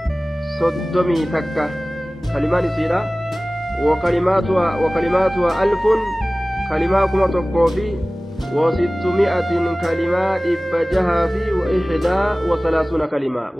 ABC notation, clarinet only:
X:1
M:4/4
L:1/16
Q:"Swing" 1/4=55
K:F
V:1 name="Clarinet"
d4 c4 e4 f3 z | g4 b2 g6 z2 f2- | f4 c4 A2 G2 A3 z |]